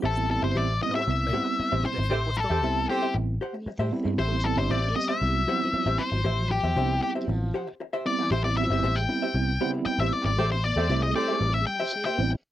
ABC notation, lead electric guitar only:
X:1
M:4/4
L:1/16
Q:1/4=116
K:Am
V:1 name="Lead electric guitar"
A2 A c d2 ^d e6- e c2- | c2 A4 G2 z8 | c2 A c d2 ^d e6- e c2- | c2 G4 G2 z6 d2 |
c d e3 g6 z g e d d- | d c d3 ^d =d3 e g3 g2 z |]